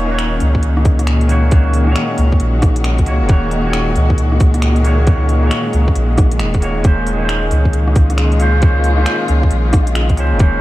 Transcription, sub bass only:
Already playing: D#1
0.41 C#2
2.18 C#2
2.40 A#1
3.07 C#2
3.21 D#1
3.30 D#1
3.96 C#2
5.74 C#2
5.96 A#1
6.18 A#1
6.40 D#1
6.85 D#1
7.51 C#2
9.29 C#2
9.51 A#1
10.18 C#2
10.32 D#1
10.40 D#1

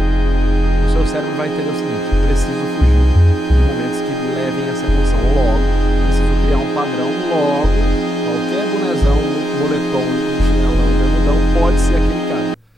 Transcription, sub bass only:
Already playing: F1
2.12 F1
2.81 C2
3.15 F2
3.49 C2
4.88 F1
5.22 F1
7.63 F1
9.01 G#1
10.39 F1
10.73 F1

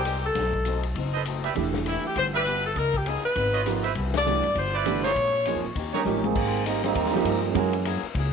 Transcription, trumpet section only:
1.14 A4 B4 C5 D#5
1.43 G4 B4 D5 E5
2.33 G4 B4 D5 E5
3.53 F4 B4 C#5 D#5
3.83 E4 B4 C5 E5
4.73 E4 B4 C5 D5
5.03 F4 G#4 A#4 C5
5.93 D#4 G4 A#4 C#5

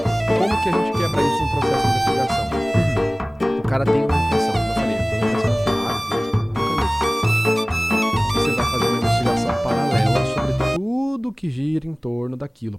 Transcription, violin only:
0.05 F5
0.20 E5
0.36 A5
0.94 D6
1.16 A#5
1.39 A5
1.62 G5
2.29 F5
2.51 E5
4.11 A5
4.32 G5
4.57 F5
4.79 E5
5.47 D5
5.68 D6
6.56 C#6
6.81 A#5
7.03 D6
7.26 E6
7.57 D6
7.72 E6
8.02 C#6
8.16 A#5
8.30 D6
8.45 E6
8.60 D6
9.04 F5
9.25 G5
9.37 F5
9.47 D5
9.68 G5
9.91 F5
9.98 G5
10.06 F5
10.15 D#5
10.37 D5
10.60 D#5

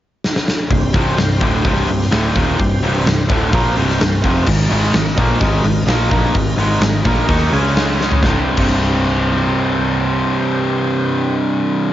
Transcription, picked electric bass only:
0.70 C1
0.94 C1
1.18 C1
1.42 D1
1.65 C1
1.88 C1
2.13 D1
2.36 D#1
2.60 C1
2.83 C1
3.06 C1
3.30 D1
3.53 A#1
3.77 C1
4.00 C1
4.24 F1
4.47 G#1
4.71 G#1
4.94 G#1
5.18 A#1
5.41 G#1
5.64 G#1
5.87 A#1
6.11 A#1
6.35 G#1
6.57 G#1
6.81 G#1
7.05 A#1
7.29 D#2
7.52 C#2
8.23 C1
8.58 C1

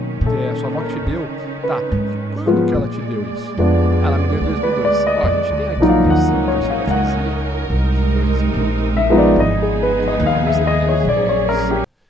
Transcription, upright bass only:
Already playing: B2
0.21 A#2
1.07 C#3
1.92 G#2
2.74 A#2
3.57 F2
4.41 D2
5.23 F2
5.50 D2
5.76 A#1
6.04 D#2
6.33 C#2
6.60 A#1
6.87 C#2
7.70 C2
8.54 A#1
9.36 G#1
10.20 D#2
11.05 A#1

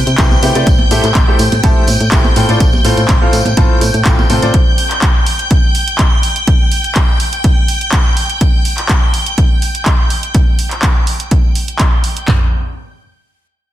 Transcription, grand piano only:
0.18 C3 E4 G4 B4 C5 G5
0.43 A3 E4 G4 B4 C5 G5
0.55 A3 E4 G4 B4 C5 D5
0.91 A3 E4 G4 A4 C5 E5
1.28 A3 E4 G4 A4 C5 E5
1.63 A3 E4 G4 A4 C5 A5
2.12 E4 G4 A4 C5 G5
2.36 A2 C4 F4 A4 C5 G5
2.49 A2 C4 F4 A4 C5 D5
2.84 A2 C4 F4 A4 C5 F5
3.22 A2 C4 F4 A4 C5 F5
3.57 A2 C4 F4 A4 C5 A5
4.06 A2 C4 F4 A4 C5 G5
4.30 C3 C4 F4 A4 C5 G5
4.42 C3 C4 F4 A4 C5 D5

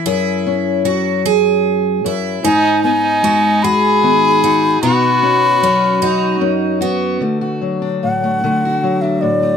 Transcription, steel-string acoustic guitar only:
0.06 F#2 G#4
0.46 C#4
0.85 F#3
2.04 F#2
2.43 G#2 D#4
2.84 B3
3.23 G#3
3.64 F#4
4.03 D#3 B3
4.44 F#4
4.83 B2 D#4
5.23 C#4
5.62 F#3
6.02 F#4
6.41 F#2 C#4
6.81 F#4
7.20 D3 A3
7.41 F#4
7.61 F#3
7.82 D4
8.03 A2
8.24 A3
8.44 D3 A3
8.65 F#4
8.83 F#3
9.03 D4
9.22 A2
9.43 A3

